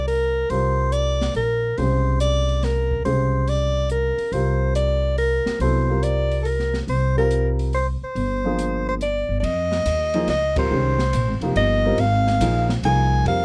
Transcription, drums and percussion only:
0.08 open hi-hat soft
0.50 open hi-hat soft
0.92 closed hi-hat soft
1.21 snare soft
1.21 open hi-hat soft
1.35 open hi-hat soft
1.78 open hi-hat soft
2.20 closed hi-hat soft
2.49 open hi-hat soft
2.63 snare soft
2.63 open hi-hat soft
2.91 kick soft
3.05 open hi-hat soft
3.48 open hi-hat soft
3.90 closed hi-hat soft
4.19 open hi-hat soft
4.33 open hi-hat soft
4.75 closed hi-hat soft
5.18 open hi-hat soft
5.46 snare soft
5.60 open hi-hat soft
6.03 closed hi-hat soft
6.32 open hi-hat soft
6.45 open hi-hat soft
6.59 snare soft
6.74 snare soft
6.88 open hi-hat soft
7.31 closed hi-hat soft
7.59 open hi-hat soft
7.73 open hi-hat soft
8.16 open hi-hat soft
8.59 closed hi-hat soft
9.01 closed hi-hat soft
9.44 ride medium
9.72 snare soft
9.86 hi-hat pedal medium
9.86 ride medium
10.14 ride soft
10.28 snare soft
10.28 ride soft
10.56 kick medium
10.56 ride medium
10.99 snare soft
11.13 hi-hat pedal medium
11.13 ride medium
11.41 ride soft
11.56 ride medium
11.98 ride medium
12.27 snare soft
12.41 hi-hat pedal medium
12.41 ride medium
12.69 snare medium
12.83 ride medium
13.26 ride medium

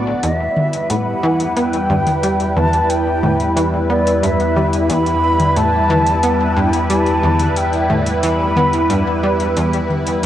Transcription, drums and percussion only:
0.23 closed hi-hat medium
0.57 high tom medium
0.73 closed hi-hat medium
0.90 closed hi-hat medium
1.40 closed hi-hat soft
1.57 closed hi-hat medium
1.73 closed hi-hat soft
1.90 high tom medium
2.07 closed hi-hat medium
2.07 high tom medium
2.23 closed hi-hat medium
2.40 closed hi-hat soft
2.57 high tom medium
2.73 closed hi-hat medium
2.90 closed hi-hat medium
3.23 high tom medium
3.40 closed hi-hat medium
3.57 closed hi-hat medium
4.07 closed hi-hat medium
4.23 closed hi-hat medium
4.40 closed hi-hat soft
4.56 high tom medium
4.73 closed hi-hat medium
4.90 closed hi-hat medium
5.06 closed hi-hat soft
5.40 closed hi-hat medium
5.40 high tom medium
5.56 closed hi-hat medium
5.90 high tom medium
6.07 closed hi-hat medium
6.23 closed hi-hat medium
6.73 closed hi-hat medium
6.90 closed hi-hat medium
7.06 closed hi-hat soft
7.23 high tom medium
7.39 closed hi-hat medium
7.39 high tom medium
7.56 closed hi-hat medium
7.73 closed hi-hat soft
7.90 high tom medium
8.06 closed hi-hat medium
8.23 closed hi-hat medium
8.56 high tom medium
8.73 closed hi-hat medium
8.90 closed hi-hat medium
9.40 closed hi-hat medium
9.57 closed hi-hat medium
9.73 closed hi-hat soft
9.90 high tom medium
10.07 closed hi-hat medium

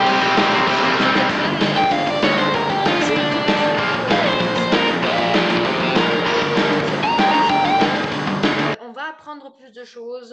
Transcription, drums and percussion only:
0.06 crash medium
0.21 crash medium
0.37 snare loud
0.37 crash medium
0.52 crash medium
0.60 kick medium
0.67 kick loud
0.67 crash medium
0.83 crash medium
1.00 snare medium
1.15 snare medium
1.30 kick loud
1.30 open hi-hat medium
1.45 kick medium
1.45 open hi-hat medium
1.61 snare loud
1.61 open hi-hat medium
1.76 open hi-hat medium
1.84 kick medium
1.91 kick loud
1.91 open hi-hat medium
2.07 kick medium
2.07 open hi-hat medium
2.22 snare loud
2.22 open hi-hat medium
2.38 open hi-hat medium
2.54 kick loud
2.54 open hi-hat medium
2.70 kick medium
2.70 open hi-hat medium
2.85 snare loud
2.85 open hi-hat medium
3.01 open hi-hat medium
3.09 kick medium
3.16 kick loud
3.16 open hi-hat medium
3.32 kick medium
3.32 open hi-hat medium
3.48 snare loud
3.48 open hi-hat medium
3.64 open hi-hat medium
3.79 kick loud
3.79 open hi-hat medium
3.94 kick medium
3.94 open hi-hat medium
4.10 snare loud
4.10 open hi-hat medium
4.26 open hi-hat medium
4.33 kick medium
4.40 kick loud
4.40 open hi-hat medium
4.56 kick medium
4.56 open hi-hat medium
4.72 snare loud
4.72 open hi-hat medium
4.88 open hi-hat medium
5.03 kick loud
5.03 open hi-hat medium
5.18 kick medium
5.18 open hi-hat medium
5.34 snare loud
5.34 open hi-hat medium
5.50 open hi-hat medium
5.57 kick medium
5.65 kick loud
5.65 open hi-hat medium
5.80 kick medium
5.80 open hi-hat medium
5.96 snare loud
5.96 open hi-hat medium
6.11 open hi-hat medium
6.27 kick medium
6.27 crash medium
6.42 kick medium
6.42 open hi-hat medium
6.57 snare loud
6.57 open hi-hat medium
6.73 open hi-hat medium
6.80 kick medium
6.88 kick loud
6.88 open hi-hat medium
7.03 kick medium
7.03 open hi-hat medium
7.18 snare loud
7.18 open hi-hat medium
7.34 open hi-hat medium
7.49 kick loud
7.49 open hi-hat medium
7.65 kick medium
7.65 open hi-hat medium
7.81 snare loud
7.81 open hi-hat medium
7.96 open hi-hat medium
8.04 kick medium
8.12 kick loud
8.12 open hi-hat medium
8.27 kick medium
8.27 open hi-hat medium
8.43 snare loud
8.43 open hi-hat medium
8.59 open hi-hat medium

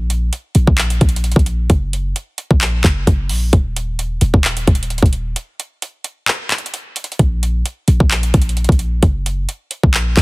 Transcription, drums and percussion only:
0.10 closed hi-hat medium
0.33 closed hi-hat medium
0.55 closed hi-hat medium
0.67 kick loud
0.78 clap loud
0.78 closed hi-hat soft
0.90 closed hi-hat medium
1.01 kick loud
1.01 closed hi-hat medium
1.09 closed hi-hat medium
1.16 closed hi-hat medium
1.24 closed hi-hat medium
1.32 closed hi-hat soft
1.36 kick loud
1.36 closed hi-hat soft
1.46 closed hi-hat medium
1.70 kick loud
1.70 closed hi-hat medium
1.93 closed hi-hat medium
2.16 closed hi-hat medium
2.38 closed hi-hat medium
2.51 kick loud
2.61 clap loud
2.61 closed hi-hat medium
2.84 kick loud
2.84 clap medium
2.84 closed hi-hat medium
3.07 kick medium
3.07 closed hi-hat medium
3.29 open hi-hat medium
3.53 kick loud
3.53 closed hi-hat medium
3.76 closed hi-hat medium
3.99 closed hi-hat medium
4.21 closed hi-hat medium
4.34 kick loud
4.45 clap loud
4.45 closed hi-hat medium
4.57 closed hi-hat medium
4.67 kick loud
4.67 closed hi-hat medium
4.75 closed hi-hat medium
4.83 closed hi-hat medium
4.90 closed hi-hat medium
4.98 closed hi-hat soft
5.03 kick loud
5.03 closed hi-hat soft
5.13 closed hi-hat medium
5.36 closed hi-hat medium
5.60 closed hi-hat medium
5.82 closed hi-hat medium
6.04 closed hi-hat medium
6.27 clap loud
6.27 closed hi-hat medium
6.51 clap medium
6.51 closed hi-hat medium
6.58 closed hi-hat medium
6.66 closed hi-hat medium
6.74 closed hi-hat medium
6.96 closed hi-hat medium
6.96 open hi-hat medium
7.04 closed hi-hat medium
7.12 closed hi-hat soft
7.19 kick loud
7.19 closed hi-hat medium
7.43 closed hi-hat medium
7.66 closed hi-hat medium
7.88 closed hi-hat medium
8.00 kick medium
8.11 clap loud
8.11 closed hi-hat soft
8.23 closed hi-hat medium
8.34 kick loud
8.34 closed hi-hat medium
8.42 closed hi-hat medium
8.49 closed hi-hat medium
8.57 closed hi-hat medium
8.64 closed hi-hat soft
8.69 kick loud
8.69 closed hi-hat soft
8.79 closed hi-hat medium
9.03 kick loud
9.03 closed hi-hat medium
9.26 closed hi-hat medium
9.49 closed hi-hat medium
9.71 closed hi-hat medium
9.83 kick loud
9.94 clap loud
9.94 closed hi-hat medium
10.17 kick loud
10.17 clap medium
10.17 closed hi-hat medium

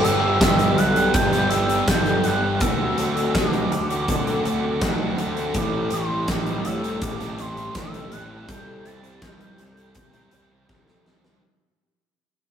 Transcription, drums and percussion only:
0.05 closed hi-hat medium
0.41 kick loud
0.41 snare loud
0.41 closed hi-hat loud
0.59 closed hi-hat soft
0.78 closed hi-hat medium
0.96 closed hi-hat soft
1.14 kick loud
1.14 closed hi-hat loud
1.33 snare soft
1.33 closed hi-hat soft
1.50 closed hi-hat medium
1.69 closed hi-hat soft
1.88 kick loud
1.88 snare loud
1.88 closed hi-hat loud
2.06 closed hi-hat soft
2.24 closed hi-hat medium
2.60 kick loud
2.60 closed hi-hat loud
2.98 closed hi-hat medium
3.17 closed hi-hat medium
3.35 kick loud
3.35 snare loud
3.35 closed hi-hat loud
3.53 closed hi-hat soft
3.72 closed hi-hat medium
3.90 closed hi-hat soft
4.08 kick loud
4.08 closed hi-hat loud
4.27 closed hi-hat soft
4.45 closed hi-hat medium
4.81 kick loud
4.81 snare loud
4.81 closed hi-hat loud
5.18 closed hi-hat medium
5.37 closed hi-hat soft
5.54 kick loud
5.54 closed hi-hat medium
5.91 closed hi-hat medium
6.28 kick loud
6.28 snare loud
6.28 closed hi-hat loud
6.46 closed hi-hat soft
6.65 closed hi-hat medium
6.84 closed hi-hat medium
7.02 kick loud
7.02 closed hi-hat loud
7.20 snare soft
7.20 closed hi-hat soft
7.38 closed hi-hat medium
7.57 closed hi-hat soft
7.75 kick loud
7.75 snare loud
7.75 closed hi-hat loud
7.94 closed hi-hat medium
8.12 closed hi-hat medium
8.49 kick loud
8.49 closed hi-hat loud
8.86 closed hi-hat medium
9.04 closed hi-hat soft
9.22 kick loud
9.22 snare loud
9.22 closed hi-hat loud
9.40 closed hi-hat soft
9.58 closed hi-hat medium
9.77 closed hi-hat medium
9.95 kick loud
9.95 closed hi-hat loud
10.13 closed hi-hat medium
10.31 closed hi-hat medium
10.69 kick loud
10.69 snare medium
10.88 snare medium
11.06 snare loud
11.24 snare loud

